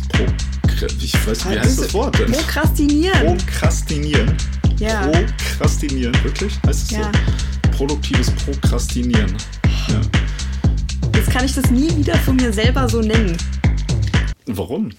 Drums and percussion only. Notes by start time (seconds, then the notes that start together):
0.03 shaker
0.14 kick, clap, shaker
0.28 kick, shaker
0.39 open hi-hat, shaker
0.53 shaker
0.64 kick, shaker
0.78 shaker
0.89 open hi-hat, shaker
1.03 shaker
1.14 kick, clap, shaker
1.28 shaker
1.39 open hi-hat, shaker
1.53 shaker
1.64 finger snap, kick, shaker
1.78 shaker
1.89 open hi-hat, shaker
2.03 shaker
2.14 kick, clap, shaker
2.28 shaker
2.39 finger snap, open hi-hat, shaker
2.53 shaker
2.64 kick, shaker
2.78 shaker
2.89 open hi-hat, shaker
3.03 shaker
3.14 kick, clap, shaker
3.27 kick, shaker
3.39 open hi-hat, shaker
3.53 shaker
3.64 finger snap, kick, shaker
3.78 shaker
3.89 open hi-hat, shaker
4.03 shaker
4.14 kick, clap, shaker
4.28 kick, shaker
4.39 open hi-hat, shaker
4.53 shaker
4.64 kick, shaker
4.78 shaker
4.89 open hi-hat, shaker
5.02 shaker
5.14 kick, clap, shaker
5.27 shaker
5.39 open hi-hat, shaker
5.53 shaker
5.64 finger snap, kick, shaker
5.78 shaker
5.89 open hi-hat, shaker
6.03 shaker
6.14 kick, clap, shaker
6.28 shaker
6.39 finger snap, open hi-hat, shaker
6.53 shaker
6.64 kick, shaker
6.78 shaker
6.89 open hi-hat, shaker
7.03 shaker
7.14 kick, clap, shaker
7.28 kick, shaker
7.39 open hi-hat, shaker
7.53 shaker
7.64 finger snap, kick, shaker
7.77 shaker
7.89 open hi-hat, shaker
8.03 shaker
8.14 kick, clap, shaker
8.28 kick, shaker
8.39 open hi-hat, shaker
8.53 shaker
8.64 kick, shaker
8.78 shaker
8.89 open hi-hat, shaker
9.03 shaker
9.14 kick, clap, shaker
9.28 shaker
9.39 open hi-hat, shaker
9.53 shaker
9.64 finger snap, kick, shaker
9.78 shaker
9.89 mid tom, open hi-hat, shaker
10.03 shaker
10.14 kick, clap, shaker
10.28 shaker
10.39 open hi-hat, shaker
10.53 shaker
10.64 kick, shaker
10.78 shaker
10.89 open hi-hat, shaker
11.03 mid tom, shaker
11.14 kick, clap, shaker
11.28 kick, shaker
11.39 open hi-hat, shaker
11.53 shaker
11.64 finger snap, kick, shaker
11.78 shaker
11.89 mid tom, open hi-hat, shaker
12.03 shaker
12.14 kick, clap, shaker
12.27 kick, shaker
12.39 finger snap, open hi-hat, shaker
12.53 shaker
12.64 kick, shaker
12.77 mid tom, shaker
12.89 open hi-hat, shaker
13.03 shaker
13.14 kick, clap, shaker
13.28 shaker
13.39 open hi-hat, shaker
13.53 shaker
13.64 finger snap, kick, shaker
13.78 shaker
13.89 mid tom, open hi-hat, shaker
14.03 shaker
14.14 kick, clap, shaker
14.28 shaker